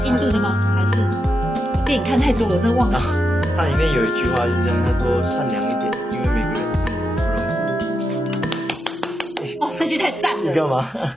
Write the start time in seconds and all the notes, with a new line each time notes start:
Already playing: F2 F3 C4 G#4 G5
0.00 G#3 D#5, shaker
0.18 G#4
0.30 G2 A#3 F4, high bongo, shaker
0.49 shaker
0.62 shaker
0.81 F4
0.93 C4 F4, cross-stick, shaker
1.11 high conga, shaker
1.24 A#3 G#4 D5, kick, shaker
1.42 D5, low conga
1.55 C5, high bongo, high conga, shaker
1.74 F2, kick, shaker
1.87 D5, cross-stick, shaker
2.06 G#4
2.18 F4, kick, shaker
2.36 high bongo, high conga, shaker
2.49 low conga, shaker
2.68 F4
2.80 F4, kick, high conga, shaker
2.99 F2, shaker
3.06 D#4
3.10 D4 G#4, shaker
3.31 D5
3.42 D#4 C5, cross-stick, high bongo, high conga, low conga, shaker
3.62 shaker
3.73 G#3 C4 F4 D#5 G5, kick, shaker
3.92 G#4, low conga
4.04 F4, high bongo, high conga, shaker
4.24 F2, shaker
4.37 cross-stick, shaker
4.56 F4
4.67 D#4 F4, shaker
4.86 kick, high bongo, high conga, shaker
4.99 C4 G#4, shaker
5.18 D#5
5.30 C5, high bongo, shaker
5.50 shaker
5.62 D#5, shaker
5.81 G#4
5.93 F4, cross-stick, shaker
6.11 high conga, shaker
6.24 A#2 F3 A#3 D4 G#4, kick, shaker
6.43 F4, low conga
6.55 D#4 F4, high bongo, high conga, shaker
6.74 F2, kick, shaker
6.86 G#4, cross-stick, shaker
7.04 D#5
7.17 E4 C5, kick, shaker
7.36 high bongo, high conga, shaker
7.48 C3 G3 D4 E4 D5, low conga, shaker
7.68 G4
7.80 E4, high conga, shaker
7.99 D5, shaker
8.13 shaker
8.30 E4
8.42 E4, cross-stick, high bongo, high conga, low conga, shaker
8.62 shaker
8.75 F3 C4 G#4 G5
8.92 F4
9.05 F4
9.36 G#4
9.55 D#5
9.68 C5
9.99 D#5
10.17 G#4
10.30 F4